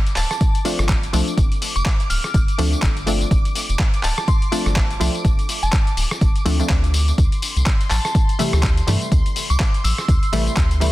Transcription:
Already playing: analog synth pad D6
0.07 closed hi-hat, tambourine
0.16 analog synth bass D1, synth bell A5, clap, open hi-hat, tambourine
0.31 synth bell A5, cross-stick, closed hi-hat, tambourine
0.41 kick, closed hi-hat, tambourine
0.55 closed hi-hat, tambourine
0.65 synth stab F3 A3 C4 D4, open hi-hat, tambourine
0.79 analog synth bass G1, cross-stick, closed hi-hat, tambourine
0.89 kick, clap, closed hi-hat, tambourine
1.03 closed hi-hat, tambourine
1.13 analog synth bass C2, synth stab F3 A3 C4 D4, open hi-hat, tambourine
1.28 closed hi-hat, tambourine
1.38 analog synth bass G1, kick, closed hi-hat, tambourine
1.52 closed hi-hat, tambourine
1.62 open hi-hat, tambourine
1.76 analog synth bass F1, synth bell D6, closed hi-hat, tambourine
1.86 kick, clap, closed hi-hat, tambourine
2.00 closed hi-hat, tambourine
2.10 analog synth bass D1, synth bell F6, open hi-hat, tambourine
2.24 cross-stick, closed hi-hat, tambourine
2.34 analog synth bass G1, kick, closed hi-hat, tambourine
2.48 closed hi-hat, tambourine
2.58 analog synth bass D2, synth stab F3 A3 C4 D4, open hi-hat, tambourine
2.73 closed hi-hat, tambourine
2.82 analog synth bass G1, kick, clap, closed hi-hat, tambourine
2.97 closed hi-hat, tambourine
3.06 synth stab F3 A3 C4 D4, open hi-hat, tambourine
3.21 closed hi-hat, tambourine
3.31 analog synth bass G1, kick, closed hi-hat, tambourine
3.45 closed hi-hat, tambourine
3.55 open hi-hat, tambourine
3.69 analog synth bass F1, closed hi-hat, tambourine
3.79 kick, clap, closed hi-hat, tambourine
3.94 closed hi-hat, tambourine
4.03 analog synth bass D1, synth bell A5, clap, open hi-hat, tambourine
4.18 synth bell A5, cross-stick, closed hi-hat, tambourine
4.28 synth bell C6, kick, closed hi-hat, tambourine
4.42 closed hi-hat, tambourine
4.52 synth stab F3 A3 C4 D4, synth bell A5, open hi-hat, tambourine
4.66 analog synth bass G1, cross-stick, closed hi-hat, tambourine
4.76 kick, clap, closed hi-hat, tambourine
4.91 closed hi-hat, tambourine
5.00 analog synth bass C2, synth stab F3 A3 C4 D4, open hi-hat, tambourine
5.15 closed hi-hat, tambourine
5.25 analog synth bass G1, kick, closed hi-hat, tambourine
5.39 closed hi-hat, tambourine
5.49 open hi-hat, tambourine
5.63 analog synth bass F1, synth bell A5, closed hi-hat, tambourine
5.73 kick, clap, closed hi-hat, tambourine
5.87 closed hi-hat, tambourine
5.97 analog synth bass D1, open hi-hat, tambourine
6.11 cross-stick, closed hi-hat, tambourine
6.21 analog synth bass G1, kick, closed hi-hat, tambourine
6.36 closed hi-hat, tambourine
6.45 analog synth bass D2, synth stab F3 A3 C4 D4, open hi-hat, tambourine
6.59 synth stab F3 A3 C4 D4, closed hi-hat, tambourine
6.69 analog synth bass D2, kick, clap, closed hi-hat, tambourine
6.84 closed hi-hat, tambourine
6.94 open hi-hat, tambourine
7.08 closed hi-hat, tambourine
7.18 analog synth bass D2, analog synth pad C6, kick, closed hi-hat, tambourine
7.32 closed hi-hat, tambourine
7.42 open hi-hat, tambourine
7.56 analog synth bass C2, closed hi-hat, tambourine
7.66 kick, clap, closed hi-hat, tambourine
7.81 closed hi-hat, tambourine
7.90 analog synth bass A1, synth bell A5, clap, open hi-hat, tambourine
8.05 synth bell A5, cross-stick, closed hi-hat, tambourine
8.15 kick, closed hi-hat, tambourine
8.29 closed hi-hat, tambourine
8.39 synth stab C3 E3 G3 A3, open hi-hat, tambourine
8.53 analog synth bass D2, cross-stick, closed hi-hat, tambourine
8.63 kick, clap, closed hi-hat, tambourine
8.77 closed hi-hat, tambourine
8.87 analog synth bass G2, synth stab C3 E3 G3 A3, open hi-hat, tambourine
9.02 closed hi-hat, tambourine
9.12 analog synth bass D2, kick, closed hi-hat, tambourine
9.26 closed hi-hat, tambourine
9.36 open hi-hat, tambourine
9.50 analog synth bass C2, synth bell D6, closed hi-hat, tambourine
9.60 kick, clap, closed hi-hat, tambourine
9.74 closed hi-hat, tambourine
9.84 analog synth bass A1, synth bell E6, open hi-hat, tambourine
9.98 cross-stick, closed hi-hat, tambourine
10.08 analog synth bass D2, kick, closed hi-hat, tambourine
10.23 closed hi-hat, tambourine
10.32 analog synth bass A1, synth stab C3 E3 G3 A3, open hi-hat, tambourine
10.47 closed hi-hat, tambourine
10.57 analog synth bass D2, kick, clap, closed hi-hat, tambourine
10.71 closed hi-hat, tambourine
10.80 synth stab C3 E3 G3 A3, open hi-hat, tambourine

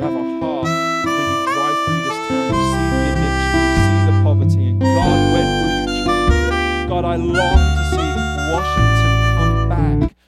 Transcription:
Already playing: steel-string acoustic guitar C4
0.01 steel-string acoustic guitar C3 E4
0.41 steel-string acoustic guitar C4
0.62 steel-string acoustic guitar E3, harmonica E5
1.04 steel-string acoustic guitar E4, harmonica D5
1.26 steel-string acoustic guitar G2
1.47 harmonica D5
1.87 steel-string acoustic guitar E3
2.11 harmonica A4
2.30 steel-string acoustic guitar C4
2.49 upright bass C2, steel-string acoustic guitar C3 E4, harmonica C5
2.74 harmonica G4
2.92 steel-string acoustic guitar C4
3.14 steel-string acoustic guitar E3, harmonica G4
3.54 steel-string acoustic guitar E4
3.77 upright bass G2, steel-string acoustic guitar G2
4.42 steel-string acoustic guitar E3
4.81 steel-string acoustic guitar C4, harmonica A#5
5.02 upright bass G1, steel-string acoustic guitar G2 D3 B3, harmonica G5
5.06 steel-string acoustic guitar D4 F4
5.44 steel-string acoustic guitar D4
5.66 steel-string acoustic guitar D3
5.87 harmonica F5
6.06 steel-string acoustic guitar F4, harmonica D5
6.27 upright bass D2, steel-string acoustic guitar G2, harmonica A#4
6.51 harmonica G4
6.88 steel-string acoustic guitar B2
7.29 steel-string acoustic guitar C3
7.34 harmonica G5
7.51 upright bass D2, steel-string acoustic guitar D3 F#4
7.56 harmonica F5
7.76 harmonica F5
7.92 steel-string acoustic guitar F#4
7.97 harmonica F5
8.15 steel-string acoustic guitar A3, harmonica F5
8.37 harmonica F5
8.54 steel-string acoustic guitar F#4
8.59 harmonica D5
8.76 upright bass A1, steel-string acoustic guitar A2
9.39 steel-string acoustic guitar E3
9.78 steel-string acoustic guitar D3
10.01 upright bass C2, steel-string acoustic guitar C3 E4

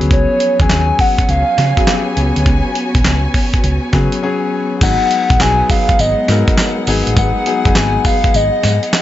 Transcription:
Already playing: grand piano F#3 B3 C#4 G#4
0.01 fingered electric bass D2, closed hi-hat
0.11 fingered electric bass C#2, string section B3 F#4 C#5 G#5, soft synth lead C#5, kick, closed hi-hat
0.40 closed hi-hat
0.60 fingered electric bass D#2, grand piano F#3 B3 C#4 G#4, soft synth lead G#5, kick, closed hi-hat
0.69 fingered electric bass D#2, snare, clap, closed hi-hat
0.99 soft synth lead F#5, kick, open hi-hat
1.18 kick, closed hi-hat
1.29 fingered electric bass C#2, soft synth lead F5, closed hi-hat
1.58 fingered electric bass C#3, snare, closed hi-hat
1.77 grand piano F#3 B3 C#4 G#4, kick, closed hi-hat
1.87 grand piano F#3 B3 C#4 G4, snare, clap, closed hi-hat
1.95 grand piano G#4
2.17 fingered electric bass C#2, closed hi-hat
2.36 fingered electric bass D2, closed hi-hat
2.46 fingered electric bass C#2, kick, closed hi-hat
2.75 closed hi-hat
2.95 fingered electric bass B1, kick, closed hi-hat
3.04 fingered electric bass C#2, snare, clap, closed hi-hat
3.34 kick, open hi-hat
3.54 kick, closed hi-hat
3.64 fingered electric bass C#2, closed hi-hat
3.93 fingered electric bass C#3, grand piano F#3 B3 C#4 G#4, kick, snare, closed hi-hat
4.12 closed hi-hat
4.22 grand piano F#3 B3 C#4 G#4
4.81 fingered electric bass G#1, grand piano F#3 B3 D#4 G#4, string section G#3 B3 G#4 F#5, soft synth lead F#5, kick, closed hi-hat, crash, tambourine
5.11 closed hi-hat
5.30 fingered electric bass B1, kick, closed hi-hat
5.40 fingered electric bass B1, grand piano F#3 B3 D#4 G#4, soft synth lead G#5, snare, clap, closed hi-hat, tambourine
5.70 soft synth lead F5, kick, open hi-hat, tambourine
5.89 kick, closed hi-hat
5.99 fingered electric bass G#1, soft synth lead D#5, closed hi-hat, tambourine
6.28 fingered electric bass G#2, grand piano F#3 B3 D#4 A#4, snare, closed hi-hat, tambourine
6.48 kick, closed hi-hat
6.58 snare, clap, closed hi-hat, tambourine
6.87 fingered electric bass G#1, grand piano F#3 B3 D#4 G#4, open hi-hat, tambourine
7.07 fingered electric bass A1, closed hi-hat
7.17 fingered electric bass G#1, soft synth lead F#5, kick, closed hi-hat, tambourine
7.46 grand piano F#3 B3 D#4 G#4, closed hi-hat
7.65 fingered electric bass F#1, grand piano F#3 B3 D#4 G#4, kick, closed hi-hat
7.75 fingered electric bass G#1, soft synth lead G#5, snare, clap, closed hi-hat, tambourine
8.05 soft synth lead F5, kick, open hi-hat, tambourine
8.24 kick, closed hi-hat
8.34 fingered electric bass G#1, soft synth lead D#5, closed hi-hat, tambourine
8.63 fingered electric bass G#2, snare, closed hi-hat, tambourine
8.83 closed hi-hat
8.93 snare, clap, closed hi-hat, tambourine

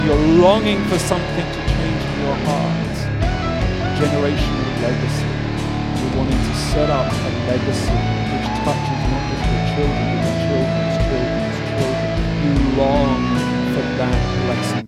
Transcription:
Already playing: distorted electric guitar C#2 G#2 C#3, lead electric guitar B4
0.12 fingered electric bass C#1, distorted electric guitar C#2 G#2 C#3, lead electric guitar C#5, kick, crash
0.51 crash
0.89 fingered electric bass D1, distorted electric guitar D2 A2 D3, snare, crash
1.29 crash
1.67 fingered electric bass C#1, distorted electric guitar C#2 G#2 C#3, kick, crash
2.07 crash
2.45 fingered electric bass A1, distorted electric guitar A2 E3 A3, snare, crash
2.83 fingered electric bass C#1, distorted electric guitar C#2 G#2, crash
3.21 fingered electric bass E1, distorted electric guitar E2 B2 E3, lead electric guitar F#5, kick, crash
3.42 lead electric guitar E5
3.60 fingered electric bass F#1, distorted electric guitar F#2 C#3 F#3, lead electric guitar C#5, kick, crash
3.81 lead electric guitar F#5
4.00 lead electric guitar E5, snare, crash
4.21 lead electric guitar C#5
4.38 fingered electric bass D1, distorted electric guitar D2 A2 D3, lead electric guitar D5, kick, crash
4.77 crash
5.15 crash
5.57 snare
5.95 snare
6.13 floor tom
6.31 fingered electric bass D1, distorted electric guitar D2 A2 D3, kick, crash
6.69 distorted electric guitar D2 A2 D3, lead electric guitar E5, kick, crash
7.10 fingered electric bass F#1, distorted electric guitar D2 A2 D3, lead electric guitar D5, snare, crash
7.47 distorted electric guitar D2 A2 D3, crash
7.70 snare
7.87 fingered electric bass A1, distorted electric guitar D2 A2 D3, lead electric guitar F#5, kick, crash
8.26 fingered electric bass B1, distorted electric guitar D2 A2 D3, crash
8.46 lead electric guitar A5
8.64 distorted electric guitar D2 A2 D3, fingered electric bass D2, snare, crash
8.89 lead electric guitar G#5
9.04 fingered electric bass B1, distorted electric guitar D2 A2 D3, lead electric guitar G#5, kick, crash
9.42 fingered electric bass A1, distorted electric guitar A2 E3 A3, lead electric guitar F#5, kick, crash
9.82 distorted electric guitar A2 E3 A3, kick, crash
10.20 fingered electric bass E2, distorted electric guitar A2 E3 A3, lead electric guitar E5, crash
10.24 snare
10.59 fingered electric bass C#2, distorted electric guitar A2 E3 A3, crash
10.99 fingered electric bass A1, distorted electric guitar A2 E3 A3, kick, crash
11.38 fingered electric bass D2, distorted electric guitar A2 E3 A3, crash
11.76 fingered electric bass A1, distorted electric guitar A2 E3 A3, snare, crash
12.16 distorted electric guitar A2 E3 A3, kick, crash
12.55 fingered electric bass B1, distorted electric guitar B2 F#3 B3, kick, crash
12.93 distorted electric guitar B2 F#3 B3, lead electric guitar C#5, kick, crash
13.34 fingered electric bass D2, distorted electric guitar B2 F#3 B3, lead electric guitar B4, snare, crash
13.74 distorted electric guitar B2 F#3 B3, crash
14.12 fingered electric bass F#2, distorted electric guitar B2 F#3 B3, lead electric guitar D5, kick, crash
14.52 fingered electric bass G#2, distorted electric guitar B2 F#3 B3, crash
14.76 lead electric guitar F#5

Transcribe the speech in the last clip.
you're longing for something to change in your heart. Generational legacy. You're wanting to set up a legacy which touches not just your children, but your children's children's children. You long for that blessing